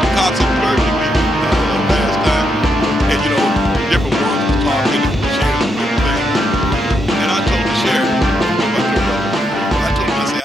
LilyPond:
<<
  \new Staff \with { instrumentName = "Overdriven electric guitar" } { \clef bass \time 4/4 \key g \minor \tempo 4 = 161 <c g c'>8 <c g c'>8 <c g c'>8 <c g c'>8 <ees bes ees'>8 <ees bes ees'>8 <ees bes ees'>8 <ees bes ees'>8 | <g, d g>8 <g, d g>8 <g, d g>8 <g, d g>8 <ees bes ees'>8 <ees bes ees'>8 <d a d'>8 <d a d'>8 | <g, g>8 <d d'>8 <g, g>4 <bes, bes>8 g,8 <g, g>4~ | <g, g>8 <c c'>8 <d d'>8 g,8 <cis cis'>8 <d d'>8 g,8 <bes, bes>8 |
<g, g>8 <d d'>8 <g, g>4 <bes, bes>8 g,8 <g, g>4 | <bes, bes>4 <c c'>4 <g, g>8 <f f'>8 <bes, bes>8 <c c'>8 | <g, g>4 <d d'>8 <g, g>8 <d d'>4 <cis cis'>8 <d d'>8 | }
  \new DrumStaff \with { instrumentName = "Drums" } \drummode { \time 4/4 <cymc bd sn>4 <cymc bd sn>4 <cymc bd sn>4 <cymc bd sn>4 | <cymc bd sn>4 <cymc bd sn>4 <cymc bd sn>4 <bd sn>8 sn8 | <bd cymr>8 cymr8 <cymr sn>8 <bd cymr>16 bd16 <bd cymr>8 <bd cymr>8 <cymr sn>8 cymr8 | <bd cymr>8 cymr8 <cymr sn>8 <bd cymr>16 bd16 <bd cymr>8 <bd cymr>8 <cymr sn>8 cymr8 |
<bd cymr>8 cymr8 <cymr sn>8 <bd cymr>16 bd16 <bd cymr>8 <bd cymr>8 <cymr sn>8 cymr8 | <bd sn>8 sn8 sn8 sn8 <bd sn>8 sn8 sn8 sn8 | <cymc bd sn>4 <hho sn>4 <hho bd sn>8 bd8 <hho sn>4 | }
>>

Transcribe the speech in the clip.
the cops and clergy meeting uh, uh, last time, and you know different ones was talking and sharing some different things, and I told the sheriff, I don't know if I told y'all this before though. I told him I said